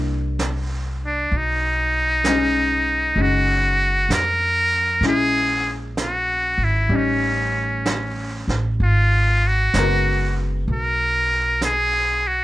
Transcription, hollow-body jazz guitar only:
0.00 1.31 A#3 soft
0.00 1.34 D4 soft
0.00 1.37 E4 soft
2.25 3.16 G#3 soft
2.25 3.18 C#4 medium
2.29 3.19 D#4 soft
3.17 5.02 G#3 soft
3.17 5.03 C#4 soft
3.17 5.04 D#4 soft
5.03 6.89 G#3 soft
5.03 6.90 C#4 soft
5.03 6.91 E4 soft
6.89 8.79 G3 soft
6.89 8.81 C#4 soft
6.95 8.82 D#4 soft
9.74 12.44 G#3 soft
9.74 12.44 B3 soft
9.74 12.44 F#4 soft
9.79 12.44 A#4 soft

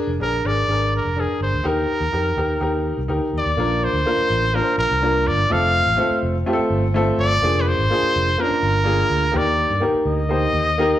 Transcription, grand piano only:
0.20 0.39 D4 medium
0.20 0.39 G#4 medium
0.20 0.40 A#4 medium
0.45 0.63 D4 medium
0.45 0.64 G#4 medium
0.45 0.64 A#4 medium
0.69 1.05 D4 medium
0.69 1.06 G#4 medium
0.69 1.07 A#4 medium
1.16 1.53 D4 medium
1.16 1.54 G#4 medium
1.16 1.55 A#4 medium
1.64 2.01 D#4 medium
1.64 2.02 G4 medium
1.64 2.02 A#4 loud
2.12 2.31 D#4 medium
2.12 2.32 G4 medium
2.12 2.32 A#4 medium
2.37 2.55 D#4 medium
2.37 2.56 G4 medium
2.37 2.56 A#4 medium
2.60 2.97 D#4 medium
2.60 2.98 G4 medium
2.60 2.99 A#4 medium
3.08 3.45 D#4 medium
3.08 3.46 G4 medium
3.08 3.46 A#4 medium
3.57 3.94 A#3 medium
3.57 3.95 D4 medium
3.57 3.95 F4 medium
3.57 3.95 A#4 medium
4.06 4.42 A#3 medium
4.06 4.43 D4 medium
4.06 4.43 F4 medium
4.06 4.43 A#4 medium
4.54 4.90 A#3 medium
4.54 4.91 D4 medium
4.54 4.91 F4 medium
4.54 4.60 A#4 medium
4.61 4.94 C5 medium
5.02 5.39 A#3 medium
5.02 5.39 D4 medium
5.02 5.39 F4 medium
5.02 5.39 A#4 medium
5.50 5.86 A3 medium
5.50 5.87 C4 medium
5.50 5.87 F4 medium
5.50 5.87 A4 medium
5.97 6.34 A3 medium
5.97 6.34 C4 medium
5.97 6.34 F4 medium
5.97 6.35 A4 medium
6.46 6.83 A3 medium
6.46 6.83 C4 medium
6.46 6.83 F4 medium
6.46 6.53 G4 medium
6.53 6.86 A4 medium
6.94 7.31 A3 medium
6.94 7.31 C4 medium
6.94 7.31 F4 medium
6.94 7.31 A4 loud
7.42 7.79 A#3 medium
7.42 7.79 D4 medium
7.42 7.80 F4 medium
7.42 7.80 G#4 medium
7.90 8.27 A#3 medium
7.90 8.27 D4 medium
7.90 8.27 F4 medium
7.90 8.28 G#4 medium
8.38 8.75 A#3 medium
8.38 8.44 C#4 medium
8.38 8.75 F4 medium
8.38 8.75 A#4 medium
8.44 8.78 D4 medium
8.84 9.22 A#3 medium
8.84 9.22 D4 medium
8.84 9.22 F4 medium
8.84 9.22 G#4 medium
9.32 9.69 A#3 medium
9.32 9.70 D#4 medium
9.32 9.71 G4 medium
9.32 9.71 A#4 medium
9.80 10.18 A#3 medium
9.80 10.18 D#4 medium
9.80 10.18 G4 medium
9.80 10.19 A#4 medium
10.29 10.66 A#3 medium
10.29 10.67 D#4 medium
10.29 10.67 G4 medium
10.29 10.67 C5 medium
10.78 10.99 A#3 medium
10.78 10.99 D#4 medium
10.78 10.99 G4 medium
10.78 10.99 A#4 medium

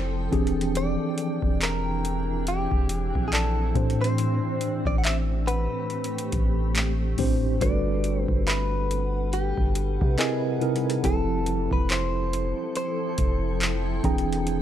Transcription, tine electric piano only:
0.31 1.70 E3 loud
0.31 1.71 C4 medium
0.31 1.71 D4 medium
0.31 1.71 G4 medium
0.31 1.71 G#4 loud
3.74 5.13 A2 medium
3.74 5.13 E3 medium
3.74 5.14 C4 medium
3.74 5.14 D4 medium
3.74 5.14 G4 medium
3.74 5.14 C5 loud
7.18 7.53 A2 medium
7.18 7.53 E3 medium
7.18 7.53 C4 medium
7.18 7.54 D4 medium
7.18 7.54 G4 medium
7.18 7.54 C5 loud
7.60 8.97 G3 medium
7.60 8.97 D4 medium
7.60 8.97 F#4 medium
7.60 8.98 A4 medium
7.60 8.98 B4 medium
10.18 10.54 C3 medium
10.18 10.54 C4 medium
10.18 10.54 E4 medium
10.18 10.54 G#4 medium
10.18 10.55 A#4 medium
10.18 10.54 D#5 medium
10.60 10.96 C3 medium
10.60 10.96 C4 medium
10.60 10.96 D#4 medium
10.60 10.97 E4 medium
10.60 10.97 G#4 medium
10.60 10.97 A#4 medium
11.03 12.40 F3 medium
11.03 12.40 C4 medium
11.03 12.40 E4 medium
11.03 12.40 G4 medium
11.03 12.41 A4 medium
14.03 14.62 E3 loud
14.03 14.62 C4 medium
14.03 14.62 D4 medium
14.03 14.62 G#4 loud
14.03 14.62 G5 medium

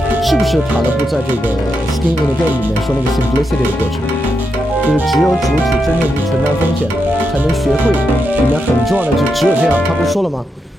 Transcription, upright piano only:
0.03 0.29 A3 medium
0.03 0.29 D4 medium
0.03 0.29 G4 medium
0.40 0.61 A3 medium
0.40 0.61 D4 medium
0.40 0.61 E4 medium
0.70 0.80 A3 medium
0.70 0.80 D4 medium
0.70 0.80 G4 medium
0.85 0.99 A3 medium
0.85 0.99 D4 medium
0.85 1.00 F4 medium
1.14 1.30 G3 medium
1.14 1.30 C#4 medium
1.14 1.30 F4 medium
1.37 1.57 G3 medium
1.37 1.57 C#4 medium
1.37 1.57 F4 medium
1.65 1.71 G3 medium
1.65 1.71 C#4 medium
1.65 1.71 F4 medium
1.73 2.04 G3 medium
1.73 2.04 C#4 medium
1.73 2.04 G4 medium
2.17 2.33 F3 medium
2.17 2.33 C4 medium
2.17 2.33 E4 medium
2.39 2.65 F3 medium
2.39 2.65 C4 medium
2.39 2.65 E4 medium
2.76 2.97 F3 medium
2.76 2.97 C4 medium
2.76 2.97 E4 medium
3.06 3.16 F3 medium
3.06 3.16 C4 medium
3.06 3.17 G4 loud
3.21 3.36 F3 medium
3.21 3.36 C4 medium
3.21 3.36 E4 medium
3.50 3.66 G#3 medium
3.50 3.66 C4 medium
3.50 3.66 C#4 medium
3.72 3.93 G#3 medium
3.72 3.93 C4 medium
3.72 3.93 C#4 medium
4.02 4.07 G3 medium
4.02 4.07 B3 medium
4.02 4.08 C#4 medium
4.10 4.41 G3 medium
4.10 4.41 B3 medium
4.10 4.41 C#4 medium
4.25 4.38 G5 medium
4.40 4.53 D#5 medium
4.53 4.69 G3 medium
4.53 4.69 A#3 medium
4.53 4.70 C4 medium
4.76 5.02 G3 medium
4.76 5.02 A#3 medium
4.76 5.02 D#4 medium
5.13 5.34 G3 medium
5.13 5.34 A#3 medium
5.13 5.34 C4 medium
5.42 5.53 G3 medium
5.42 5.53 A#3 medium
5.42 5.53 C4 medium
5.57 5.72 G3 medium
5.57 5.72 A#3 medium
5.57 5.72 C4 medium
5.87 6.02 E3 medium
5.87 6.03 A#3 medium
5.87 6.03 C#4 medium
6.09 6.30 E3 medium
6.09 6.30 A#3 medium
6.09 6.30 C#4 medium
6.39 6.44 E3 medium
6.39 6.44 A#3 medium
6.39 6.44 C#4 medium
6.47 6.78 E3 medium
6.47 6.78 A#3 medium
6.47 6.78 C#4 medium
6.91 7.06 G3 medium
6.91 7.06 A3 medium
6.91 7.06 D4 medium
7.13 7.39 G3 medium
7.13 7.39 A3 medium
7.13 7.39 D4 medium
7.50 7.71 G3 medium
7.50 7.71 A3 medium
7.50 7.71 D4 medium
7.79 7.90 G3 medium
7.79 7.90 A3 medium
7.79 7.90 E4 medium
7.94 8.08 G3 medium
7.94 8.09 A3 medium
7.94 8.09 D4 medium
8.09 8.18 G3 medium
8.09 8.18 A#3 medium
8.09 8.18 C4 medium
8.38 8.48 G3 medium
8.38 8.48 A#3 medium
8.38 8.48 C4 medium
8.68 8.77 F3 medium
8.68 8.77 A3 medium
8.68 8.77 C4 medium
9.12 9.21 F3 medium
9.12 9.21 A3 medium
9.12 9.21 C4 medium
9.41 9.57 A3 medium
9.41 9.57 C4 medium
9.41 9.57 D4 medium
9.63 9.84 A3 medium
9.63 9.84 C4 medium
9.63 9.84 D4 medium
9.92 9.98 A3 medium
9.92 9.98 C4 medium
9.92 9.98 D4 medium
10.00 10.15 A3 medium
10.00 10.16 C4 medium
10.00 10.16 D4 medium

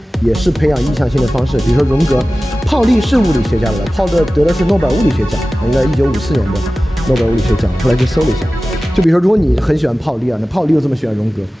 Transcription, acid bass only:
0.14 0.21 F#3 medium
0.35 0.45 F#3 loud
0.56 0.60 F#3 loud
0.66 0.70 F#3 medium
0.87 0.93 G#3 medium
0.97 1.04 F#3 medium
1.18 1.27 F#3 loud
1.28 1.32 F#4 loud
1.49 1.60 F#3 medium
1.59 1.69 F#4 medium
1.80 1.87 F#3 medium
1.90 1.97 F#4 medium
2.11 2.15 F#4 loud
2.21 2.43 G#3 medium
2.42 2.52 F#3 loud
2.52 2.56 A3 medium
2.73 2.80 F#4 medium
2.83 2.87 G#3 loud
3.04 3.11 G#3 medium
3.14 3.24 F#3 medium
3.35 3.39 G#3 medium
3.45 3.52 F#3 medium
3.66 3.76 F#3 loud
3.87 3.91 F#3 loud
3.97 4.01 F#3 medium
4.18 4.24 G#3 medium
4.28 4.35 F#3 medium
4.49 4.58 F#3 loud
4.59 4.63 F#4 loud
4.80 4.92 F#3 medium
4.90 5.00 F#4 medium
5.11 5.18 F#3 medium
5.21 5.28 F#4 medium
5.42 5.46 F#4 loud
5.52 5.74 G#3 medium
5.73 5.83 F#3 loud
5.83 5.87 A3 medium
6.04 6.11 F#4 medium
6.14 6.18 G#3 loud
6.35 6.42 G#3 medium
6.45 6.55 F#3 medium
6.66 6.70 G#3 medium
6.76 6.83 E3 medium
6.97 7.07 E3 loud
7.18 7.29 E3 loud
7.28 7.38 E4 loud
7.49 7.56 F#4 medium
7.59 7.66 E3 medium
7.80 7.89 E3 loud
7.90 7.94 E4 loud
8.11 8.23 E3 medium
8.21 8.31 E4 medium
8.42 8.49 E3 medium
8.52 8.59 E4 medium
8.73 8.77 E4 loud
8.83 9.04 F#3 medium

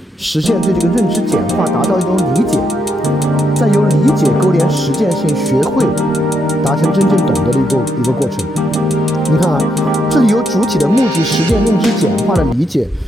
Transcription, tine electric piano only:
0.43 1.29 F3 medium
0.43 1.30 G#3 medium
0.43 1.30 A#3 medium
0.43 1.31 D#4 medium
0.49 1.31 G4 loud
1.31 1.38 F3 medium
1.31 1.38 G#3 medium
1.31 1.38 A#3 medium
1.31 1.38 D#4 medium
1.31 1.39 G4 loud
1.48 1.55 F3 medium
1.48 1.55 G#3 medium
1.48 1.55 A#3 medium
1.48 1.56 D#4 medium
1.48 1.56 G4 medium
1.57 1.81 F3 medium
1.57 1.82 G#3 medium
1.57 1.82 A#3 medium
1.57 1.82 D#4 medium
1.57 1.83 G4 loud
1.83 1.93 F3 medium
1.83 1.93 G#3 medium
1.83 1.93 A#3 medium
1.83 1.94 D#4 medium
1.83 1.94 G4 medium
3.03 3.13 D3 medium
3.03 3.14 G#3 medium
3.03 3.14 A#3 medium
3.03 3.14 C4 medium
3.03 3.15 G4 loud
3.19 4.05 D3 medium
3.19 4.05 G#3 medium
3.19 4.06 A#3 medium
3.19 4.07 C4 medium
3.24 4.07 G4 loud
4.07 4.13 D3 medium
4.07 4.14 G#3 medium
4.07 4.14 A#3 medium
4.07 4.14 C4 medium
4.07 4.15 G4 loud
4.24 4.30 D3 medium
4.24 4.31 G#3 medium
4.24 4.31 A#3 medium
4.24 4.31 C4 medium
4.24 4.32 G4 medium
4.33 4.57 D3 medium
4.33 4.57 G#3 medium
4.33 4.58 A#3 medium
4.33 4.58 C4 medium
4.33 4.58 G4 loud
4.58 4.69 D3 medium
4.58 4.69 G#3 medium
4.58 4.69 A#3 medium
4.58 4.70 C4 medium
4.58 4.70 G4 medium
5.79 5.89 D#3 medium
5.79 5.90 G3 medium
5.79 5.90 A#3 medium
5.79 5.90 D4 medium
5.79 5.91 G4 loud
5.95 6.81 D#3 medium
5.95 6.81 G3 medium
5.95 6.82 A#3 medium
5.95 6.82 D4 medium
6.00 6.83 G4 loud
6.83 6.89 D#3 medium
6.83 6.89 G3 medium
6.83 6.90 A#3 medium
6.83 6.90 D4 medium
6.83 6.90 G4 loud
7.00 7.06 D#3 medium
7.00 7.07 G3 medium
7.00 7.07 A#3 medium
7.00 7.07 D4 medium
7.00 7.08 G4 medium
7.09 7.33 D#3 medium
7.09 7.33 G3 medium
7.09 7.34 A#3 medium
7.09 7.34 D4 medium
7.09 7.34 G4 loud
7.34 7.44 D#3 medium
7.34 7.45 G3 medium
7.34 7.45 A#3 medium
7.34 7.45 D4 medium
7.34 7.46 G4 medium
8.55 8.65 D#3 medium
8.55 8.65 G3 medium
8.55 8.66 A#3 medium
8.55 8.66 D4 medium
8.55 8.66 G4 loud
8.71 9.56 D#3 medium
8.71 9.57 G#3 medium
8.71 9.58 A#3 medium
8.71 9.58 C4 medium
8.76 9.59 G4 loud
9.59 9.65 D#3 medium
9.59 9.65 G#3 medium
9.59 9.66 A#3 medium
9.59 9.66 C4 medium
9.59 9.66 G4 loud
9.76 9.82 D#3 medium
9.76 9.83 G#3 medium
9.76 9.83 A#3 medium
9.76 9.83 C4 medium
9.76 9.84 G4 loud
9.85 10.09 D#3 medium
9.85 10.09 G#3 medium
9.85 10.09 A#3 medium
9.85 10.10 C4 medium
9.85 10.10 G4 loud
10.10 10.20 D#3 medium
10.10 10.21 G#3 medium
10.10 10.21 A#3 medium
10.10 10.21 C4 medium
10.10 10.22 G4 medium
11.31 11.37 D#3 medium
11.31 11.38 G#3 medium
11.31 11.38 A#3 medium
11.31 11.38 C4 medium
11.31 11.39 G4 medium
11.47 12.32 F3 medium
11.47 12.33 G#3 medium
11.47 12.33 A#3 medium
11.47 12.34 D#4 medium
11.52 12.35 G4 loud
12.34 12.41 F3 loud
12.34 12.41 G#3 medium
12.34 12.42 A#3 medium
12.34 12.42 D#4 medium
12.34 12.42 G4 loud

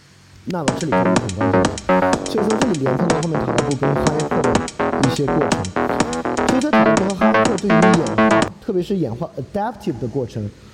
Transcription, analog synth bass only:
0.68 0.78 F#1 medium
0.92 1.03 F#2 loud
1.05 1.14 F#2 medium
1.16 1.27 F#1 medium
1.41 1.51 F#2 medium
1.53 1.63 F#2 medium
1.65 1.75 F#1 medium
1.89 1.99 F#2 medium
2.02 2.15 F#2 medium
2.13 2.33 F#1 medium
2.37 2.48 D1 medium
2.50 2.59 D1 medium
2.62 2.72 D2 loud
2.86 2.96 D1 medium
2.99 3.08 D1 medium
3.10 3.20 D2 loud
3.34 3.45 D1 medium
3.47 3.56 D1 medium
3.58 3.69 D2 medium
3.83 3.93 D1 medium
3.96 4.08 D1 medium
4.07 4.27 D2 medium
4.31 4.41 E1 medium
4.44 4.53 E1 medium
4.55 4.66 E2 loud
4.79 4.90 E1 loud
4.92 5.01 E1 medium
5.04 5.14 E2 loud
5.28 5.38 E1 medium
5.41 5.50 E1 medium
5.52 5.62 E2 medium
5.76 5.87 E1 medium
5.89 6.02 E1 medium
6.00 6.20 E2 medium
6.25 6.35 E1 medium
6.37 6.47 E1 medium
6.49 6.59 A1 loud
6.73 6.83 A2 loud
6.86 6.95 A2 medium
6.97 7.08 A1 loud
7.21 7.32 A2 medium
7.34 7.43 A2 medium
7.45 7.56 A1 medium
7.70 7.80 A2 medium
7.82 7.95 A2 medium
7.94 8.14 A1 medium
8.18 8.29 A2 medium
8.31 8.40 A2 medium
8.42 8.48 F#1 loud

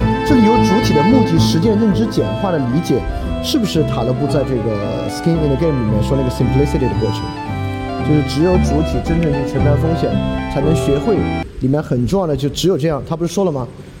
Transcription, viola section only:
0.00 0.13 A3 medium
0.14 0.28 C4 medium
0.27 0.41 A3 medium
0.41 0.55 C4 medium
0.55 0.68 A3 medium
0.68 0.82 C4 medium
0.82 0.96 A3 medium
0.96 1.10 C4 medium
1.10 1.22 A3 medium
1.23 1.37 C4 medium
1.36 1.50 A3 medium
1.50 1.64 C4 medium
1.64 1.76 A3 medium
1.77 1.91 C4 medium
1.90 2.04 A3 medium
2.04 2.16 C4 medium
2.17 3.20 C4 soft
3.23 3.76 B3 soft
3.76 4.30 A3 soft
4.30 5.34 D4 soft
5.36 5.89 C4 soft
5.89 6.42 E4 soft
6.42 7.46 D4 soft
7.47 8.53 C4 soft
8.53 9.04 B3 soft
9.06 9.57 B3 medium
9.59 10.10 C4 soft
10.11 10.63 C4 medium
10.63 11.43 C#4 medium

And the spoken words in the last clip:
这里有主体的目的实践认知简化的理解，是不是塔勒布在这个 Skin in the Game 里面说那个 Simplicity 的过程？就是只有主体真正去承担风险，才能学会。里面很重要的就只有这样，他不是说了吗？